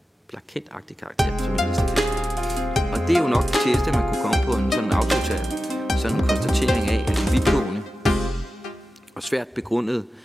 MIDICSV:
0, 0, Header, 1, 5, 480
1, 0, Start_track
1, 0, Key_signature, -4, "minor"
1, 0, Tempo, 392157
1, 1458, Time_signature, 4, 2, 24, 8
1, 11469, End_track
2, 0, Start_track
2, 0, Title_t, "Synth pluck"
2, 0, Program_c, 0, 84
2, 1459, Note_on_c, 0, 79, 112
2, 1939, Note_on_c, 0, 77, 106
2, 2420, Note_on_c, 0, 68, 99
2, 3363, Note_off_c, 0, 79, 0
2, 3378, Note_on_c, 0, 79, 108
2, 3843, Note_off_c, 0, 77, 0
2, 3857, Note_on_c, 0, 77, 92
2, 4324, Note_off_c, 0, 68, 0
2, 4339, Note_on_c, 0, 68, 98
2, 5283, Note_off_c, 0, 79, 0
2, 5297, Note_on_c, 0, 79, 110
2, 5298, Note_off_c, 0, 68, 0
2, 5298, Note_off_c, 0, 77, 0
2, 5776, Note_on_c, 0, 75, 98
2, 6259, Note_on_c, 0, 72, 97
2, 7203, Note_off_c, 0, 79, 0
2, 7218, Note_on_c, 0, 79, 114
2, 7684, Note_off_c, 0, 75, 0
2, 7699, Note_on_c, 0, 75, 106
2, 8165, Note_off_c, 0, 72, 0
2, 8180, Note_on_c, 0, 72, 97
2, 9138, Note_off_c, 0, 79, 0
2, 9139, Note_off_c, 0, 72, 0
2, 9139, Note_off_c, 0, 75, 0
2, 9139, Note_on_c, 0, 56, 90
2, 9139, Note_on_c, 0, 65, 81
2, 9139, Note_on_c, 0, 67, 95
2, 9273, Note_off_c, 0, 56, 0
2, 9273, Note_off_c, 0, 65, 0
2, 9273, Note_off_c, 0, 67, 0
2, 9858, Note_on_c, 0, 67, 96
2, 9859, Note_on_c, 0, 56, 88
2, 9859, Note_on_c, 0, 65, 78
2, 10082, Note_off_c, 0, 56, 0
2, 10082, Note_off_c, 0, 65, 0
2, 10082, Note_off_c, 0, 67, 0
2, 11469, End_track
3, 0, Start_track
3, 0, Title_t, "Grand piano"
3, 0, Program_c, 1, 0
3, 1462, Note_on_c, 1, 56, 96
3, 1699, Note_on_c, 1, 60, 86
3, 1718, Control_c, 1, 64, 127
3, 1938, Note_on_c, 1, 65, 88
3, 2176, Note_on_c, 1, 67, 87
3, 2421, Note_on_c, 1, 68, 105
3, 2660, Note_off_c, 1, 56, 0
3, 2887, Note_off_c, 1, 65, 0
3, 2899, Note_off_c, 1, 60, 0
3, 2905, Note_on_c, 1, 65, 93
3, 3139, Note_on_c, 1, 60, 81
3, 3377, Note_off_c, 1, 67, 0
3, 3382, Note_on_c, 1, 56, 107
3, 3602, Note_off_c, 1, 60, 0
3, 3620, Note_off_c, 1, 68, 0
3, 3620, Note_on_c, 1, 60, 84
3, 3838, Note_off_c, 1, 65, 0
3, 3857, Note_on_c, 1, 65, 91
3, 4099, Note_on_c, 1, 67, 80
3, 4344, Note_on_c, 1, 68, 106
3, 4580, Note_off_c, 1, 56, 0
3, 4799, Note_off_c, 1, 65, 0
3, 4818, Note_on_c, 1, 65, 99
3, 4819, Note_off_c, 1, 60, 0
3, 5055, Note_on_c, 1, 60, 78
3, 5295, Note_on_c, 1, 55, 91
3, 5297, Note_off_c, 1, 60, 0
3, 5298, Note_off_c, 1, 65, 0
3, 5299, Note_off_c, 1, 67, 0
3, 5301, Note_off_c, 1, 68, 0
3, 5316, Control_c, 1, 64, 0
3, 5537, Note_on_c, 1, 60, 81
3, 5563, Control_c, 1, 64, 127
3, 5777, Note_on_c, 1, 63, 94
3, 6019, Note_on_c, 1, 67, 85
3, 6258, Note_on_c, 1, 79, 106
3, 6497, Note_off_c, 1, 55, 0
3, 6723, Note_off_c, 1, 63, 0
3, 6738, Note_off_c, 1, 60, 0
3, 6742, Note_on_c, 1, 63, 90
3, 6972, Note_on_c, 1, 60, 84
3, 7214, Note_on_c, 1, 55, 95
3, 7219, Note_off_c, 1, 67, 0
3, 7439, Note_off_c, 1, 60, 0
3, 7457, Note_on_c, 1, 60, 86
3, 7458, Note_off_c, 1, 79, 0
3, 7683, Note_off_c, 1, 63, 0
3, 7702, Note_on_c, 1, 63, 85
3, 7944, Note_on_c, 1, 67, 87
3, 8177, Note_on_c, 1, 79, 106
3, 8416, Note_off_c, 1, 55, 0
3, 8637, Note_off_c, 1, 63, 0
3, 8656, Note_on_c, 1, 63, 85
3, 8658, Note_off_c, 1, 60, 0
3, 8906, Note_on_c, 1, 60, 78
3, 9120, Note_off_c, 1, 60, 0
3, 9120, Note_off_c, 1, 67, 0
3, 9137, Note_off_c, 1, 63, 0
3, 9138, Note_off_c, 1, 79, 0
3, 9138, Note_on_c, 1, 56, 90
3, 9138, Note_on_c, 1, 60, 81
3, 9138, Note_on_c, 1, 65, 81
3, 9138, Note_on_c, 1, 67, 97
3, 9153, Control_c, 1, 64, 0
3, 9272, Note_off_c, 1, 56, 0
3, 9272, Note_off_c, 1, 60, 0
3, 9272, Note_off_c, 1, 65, 0
3, 9272, Note_off_c, 1, 67, 0
3, 9859, Note_on_c, 1, 56, 82
3, 9859, Note_on_c, 1, 60, 76
3, 9859, Note_on_c, 1, 65, 76
3, 9859, Note_on_c, 1, 67, 90
3, 10082, Note_off_c, 1, 56, 0
3, 10082, Note_off_c, 1, 60, 0
3, 10082, Note_off_c, 1, 65, 0
3, 10082, Note_off_c, 1, 67, 0
3, 11469, End_track
4, 0, Start_track
4, 0, Title_t, "808-style bass"
4, 0, Program_c, 2, 38
4, 1459, Note_on_c, 2, 29, 112
4, 1938, Note_on_c, 2, 41, 99
4, 1956, Note_off_c, 2, 29, 0
4, 2166, Note_off_c, 2, 41, 0
4, 2179, Note_on_c, 2, 27, 109
4, 3331, Note_off_c, 2, 27, 0
4, 3378, Note_on_c, 2, 29, 109
4, 3618, Note_on_c, 2, 41, 103
4, 3636, Note_off_c, 2, 29, 0
4, 3846, Note_off_c, 2, 41, 0
4, 4098, Note_on_c, 2, 29, 109
4, 4329, Note_off_c, 2, 29, 0
4, 4578, Note_on_c, 2, 29, 104
4, 4808, Note_off_c, 2, 29, 0
4, 4817, Note_on_c, 2, 29, 110
4, 5048, Note_off_c, 2, 29, 0
4, 5298, Note_on_c, 2, 36, 111
4, 5759, Note_off_c, 2, 36, 0
4, 6018, Note_on_c, 2, 34, 113
4, 6379, Note_on_c, 2, 39, 102
4, 6397, Note_off_c, 2, 34, 0
4, 6558, Note_on_c, 2, 34, 102
4, 6577, Note_off_c, 2, 39, 0
4, 6729, Note_off_c, 2, 34, 0
4, 7219, Note_on_c, 2, 36, 107
4, 7459, Note_on_c, 2, 51, 102
4, 7478, Note_off_c, 2, 36, 0
4, 7573, Note_off_c, 2, 51, 0
4, 7579, Note_on_c, 2, 36, 108
4, 7819, Note_on_c, 2, 48, 103
4, 7837, Note_off_c, 2, 36, 0
4, 7933, Note_off_c, 2, 48, 0
4, 7939, Note_on_c, 2, 36, 112
4, 8169, Note_off_c, 2, 36, 0
4, 8179, Note_on_c, 2, 39, 110
4, 8409, Note_off_c, 2, 39, 0
4, 8419, Note_on_c, 2, 36, 109
4, 8649, Note_off_c, 2, 36, 0
4, 8659, Note_on_c, 2, 34, 110
4, 8889, Note_off_c, 2, 34, 0
4, 8898, Note_on_c, 2, 36, 110
4, 9129, Note_off_c, 2, 36, 0
4, 9138, Note_on_c, 2, 29, 113
4, 9272, Note_off_c, 2, 29, 0
4, 9858, Note_on_c, 2, 29, 111
4, 10305, Note_off_c, 2, 29, 0
4, 11469, End_track
5, 0, Start_track
5, 0, Title_t, "Drums"
5, 1458, Note_on_c, 9, 36, 124
5, 1458, Note_on_c, 9, 42, 90
5, 1581, Note_off_c, 9, 36, 0
5, 1581, Note_off_c, 9, 42, 0
5, 1696, Note_on_c, 9, 42, 83
5, 1818, Note_off_c, 9, 42, 0
5, 1936, Note_on_c, 9, 42, 81
5, 2058, Note_off_c, 9, 42, 0
5, 2178, Note_on_c, 9, 42, 49
5, 2179, Note_on_c, 9, 36, 106
5, 2298, Note_off_c, 9, 42, 0
5, 2298, Note_on_c, 9, 42, 84
5, 2301, Note_off_c, 9, 36, 0
5, 2417, Note_on_c, 9, 38, 117
5, 2418, Note_off_c, 9, 42, 0
5, 2418, Note_on_c, 9, 42, 58
5, 2432, Note_on_c, 9, 26, 92
5, 2478, Note_off_c, 9, 42, 0
5, 2478, Note_on_c, 9, 42, 59
5, 2539, Note_off_c, 9, 42, 0
5, 2539, Note_on_c, 9, 42, 61
5, 2540, Note_off_c, 9, 38, 0
5, 2554, Note_off_c, 9, 26, 0
5, 2599, Note_off_c, 9, 42, 0
5, 2599, Note_on_c, 9, 42, 60
5, 2658, Note_off_c, 9, 42, 0
5, 2658, Note_on_c, 9, 42, 66
5, 2738, Note_off_c, 9, 42, 0
5, 2738, Note_on_c, 9, 42, 66
5, 2818, Note_off_c, 9, 42, 0
5, 2818, Note_on_c, 9, 42, 66
5, 2898, Note_off_c, 9, 42, 0
5, 2898, Note_on_c, 9, 42, 67
5, 2978, Note_off_c, 9, 42, 0
5, 2978, Note_on_c, 9, 42, 67
5, 3058, Note_off_c, 9, 42, 0
5, 3058, Note_on_c, 9, 42, 64
5, 3140, Note_off_c, 9, 42, 0
5, 3140, Note_on_c, 9, 42, 74
5, 3262, Note_off_c, 9, 42, 0
5, 3378, Note_on_c, 9, 36, 124
5, 3378, Note_on_c, 9, 42, 90
5, 3501, Note_off_c, 9, 36, 0
5, 3501, Note_off_c, 9, 42, 0
5, 3615, Note_on_c, 9, 42, 84
5, 3737, Note_off_c, 9, 42, 0
5, 3855, Note_on_c, 9, 42, 74
5, 3978, Note_off_c, 9, 42, 0
5, 4098, Note_on_c, 9, 36, 108
5, 4098, Note_on_c, 9, 42, 49
5, 4178, Note_off_c, 9, 42, 0
5, 4178, Note_on_c, 9, 42, 66
5, 4221, Note_off_c, 9, 36, 0
5, 4258, Note_off_c, 9, 42, 0
5, 4258, Note_on_c, 9, 42, 85
5, 4337, Note_on_c, 9, 38, 121
5, 4338, Note_off_c, 9, 42, 0
5, 4338, Note_on_c, 9, 42, 68
5, 4351, Note_on_c, 9, 26, 95
5, 4459, Note_off_c, 9, 38, 0
5, 4460, Note_off_c, 9, 42, 0
5, 4474, Note_off_c, 9, 26, 0
5, 4577, Note_on_c, 9, 42, 86
5, 4578, Note_on_c, 9, 36, 95
5, 4700, Note_off_c, 9, 36, 0
5, 4700, Note_off_c, 9, 42, 0
5, 4815, Note_on_c, 9, 42, 79
5, 4817, Note_on_c, 9, 36, 96
5, 4938, Note_off_c, 9, 42, 0
5, 4939, Note_off_c, 9, 36, 0
5, 5059, Note_on_c, 9, 46, 79
5, 5182, Note_off_c, 9, 46, 0
5, 5298, Note_on_c, 9, 36, 126
5, 5298, Note_on_c, 9, 42, 91
5, 5420, Note_off_c, 9, 36, 0
5, 5420, Note_off_c, 9, 42, 0
5, 5536, Note_on_c, 9, 42, 85
5, 5658, Note_off_c, 9, 42, 0
5, 5776, Note_on_c, 9, 42, 82
5, 5898, Note_off_c, 9, 42, 0
5, 6018, Note_on_c, 9, 42, 50
5, 6019, Note_on_c, 9, 36, 105
5, 6139, Note_off_c, 9, 42, 0
5, 6139, Note_on_c, 9, 42, 81
5, 6141, Note_off_c, 9, 36, 0
5, 6258, Note_off_c, 9, 42, 0
5, 6258, Note_on_c, 9, 38, 116
5, 6258, Note_on_c, 9, 42, 61
5, 6272, Note_on_c, 9, 26, 93
5, 6318, Note_off_c, 9, 42, 0
5, 6318, Note_on_c, 9, 42, 60
5, 6379, Note_off_c, 9, 42, 0
5, 6379, Note_on_c, 9, 42, 60
5, 6380, Note_off_c, 9, 38, 0
5, 6395, Note_off_c, 9, 26, 0
5, 6439, Note_off_c, 9, 42, 0
5, 6439, Note_on_c, 9, 42, 60
5, 6499, Note_off_c, 9, 42, 0
5, 6499, Note_on_c, 9, 42, 67
5, 6579, Note_off_c, 9, 42, 0
5, 6579, Note_on_c, 9, 42, 67
5, 6659, Note_off_c, 9, 42, 0
5, 6659, Note_on_c, 9, 42, 66
5, 6738, Note_off_c, 9, 42, 0
5, 6738, Note_on_c, 9, 42, 69
5, 6819, Note_off_c, 9, 42, 0
5, 6819, Note_on_c, 9, 42, 65
5, 6899, Note_off_c, 9, 42, 0
5, 6899, Note_on_c, 9, 42, 64
5, 6981, Note_off_c, 9, 42, 0
5, 6981, Note_on_c, 9, 42, 73
5, 7103, Note_off_c, 9, 42, 0
5, 7219, Note_on_c, 9, 36, 126
5, 7219, Note_on_c, 9, 42, 89
5, 7341, Note_off_c, 9, 36, 0
5, 7342, Note_off_c, 9, 42, 0
5, 7456, Note_on_c, 9, 42, 84
5, 7579, Note_off_c, 9, 42, 0
5, 7579, Note_on_c, 9, 36, 101
5, 7699, Note_on_c, 9, 42, 47
5, 7702, Note_off_c, 9, 36, 0
5, 7779, Note_off_c, 9, 42, 0
5, 7779, Note_on_c, 9, 42, 53
5, 7859, Note_off_c, 9, 42, 0
5, 7859, Note_on_c, 9, 42, 58
5, 7939, Note_off_c, 9, 42, 0
5, 7939, Note_on_c, 9, 36, 107
5, 7939, Note_on_c, 9, 42, 69
5, 8019, Note_off_c, 9, 42, 0
5, 8019, Note_on_c, 9, 42, 74
5, 8062, Note_off_c, 9, 36, 0
5, 8099, Note_off_c, 9, 42, 0
5, 8099, Note_on_c, 9, 42, 79
5, 8179, Note_off_c, 9, 42, 0
5, 8179, Note_on_c, 9, 36, 64
5, 8179, Note_on_c, 9, 42, 72
5, 8259, Note_off_c, 9, 42, 0
5, 8259, Note_on_c, 9, 42, 56
5, 8301, Note_off_c, 9, 36, 0
5, 8339, Note_off_c, 9, 42, 0
5, 8339, Note_on_c, 9, 42, 42
5, 8419, Note_off_c, 9, 42, 0
5, 8419, Note_on_c, 9, 36, 82
5, 8419, Note_on_c, 9, 42, 84
5, 8541, Note_off_c, 9, 36, 0
5, 8541, Note_off_c, 9, 42, 0
5, 8659, Note_on_c, 9, 36, 99
5, 8659, Note_on_c, 9, 42, 77
5, 8739, Note_off_c, 9, 42, 0
5, 8739, Note_on_c, 9, 42, 61
5, 8779, Note_on_c, 9, 38, 85
5, 8781, Note_off_c, 9, 36, 0
5, 8818, Note_off_c, 9, 42, 0
5, 8818, Note_on_c, 9, 42, 44
5, 8898, Note_off_c, 9, 42, 0
5, 8898, Note_on_c, 9, 36, 110
5, 8898, Note_on_c, 9, 42, 74
5, 8900, Note_on_c, 9, 46, 83
5, 8901, Note_off_c, 9, 38, 0
5, 8958, Note_off_c, 9, 42, 0
5, 8958, Note_on_c, 9, 42, 66
5, 9018, Note_off_c, 9, 36, 0
5, 9018, Note_off_c, 9, 42, 0
5, 9018, Note_on_c, 9, 36, 99
5, 9018, Note_on_c, 9, 42, 55
5, 9022, Note_off_c, 9, 46, 0
5, 9078, Note_off_c, 9, 42, 0
5, 9078, Note_on_c, 9, 42, 47
5, 9138, Note_off_c, 9, 36, 0
5, 9138, Note_on_c, 9, 36, 112
5, 9138, Note_on_c, 9, 38, 88
5, 9201, Note_off_c, 9, 42, 0
5, 9260, Note_off_c, 9, 38, 0
5, 9261, Note_off_c, 9, 36, 0
5, 9858, Note_on_c, 9, 36, 111
5, 9858, Note_on_c, 9, 49, 92
5, 9980, Note_off_c, 9, 36, 0
5, 9980, Note_off_c, 9, 49, 0
5, 11469, End_track
0, 0, End_of_file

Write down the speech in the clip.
Blanketagtig karakter, som en minister fik. Og det er jo nok det tætteste, man kunne komme på en sådan autotær sådan en konstatering af, at den vidtgående og svært begrundet